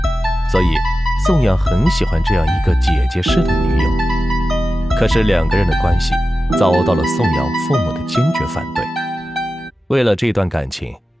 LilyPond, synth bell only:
\new Staff \with { instrumentName = "Synth bell" } { \time 4/4 \key e \minor \tempo 4 = 148 <e'' e'''>8 <a'' a'''>8. <b'' b'''>8 <a'' a'''>16 <b'' b'''>8 <b'' b'''>8 <dis'' dis'''>8 r8 | <e'' e'''>8 <b'' b'''>4 <a'' a'''>8 <g'' g'''>4 <g'' g'''>4 | <e'' e'''>8 <a'' a'''>8. <b'' b'''>8 <a'' a'''>16 <b'' b'''>8 <b'' b'''>8 <dis'' dis'''>8 r8 | <e'' e'''>8 <b'' b'''>4 <a'' a'''>8 <g'' g'''>4 <g'' g'''>4 |
<e'' e'''>8 <a'' a'''>8. <b'' b'''>8 <a'' a'''>16 <b'' b'''>8 <b'' b'''>8 <dis'' dis'''>8 r8 | <e'' e'''>8 <b'' b'''>4 <a'' a'''>8 <g'' g'''>4 <g'' g'''>4 | }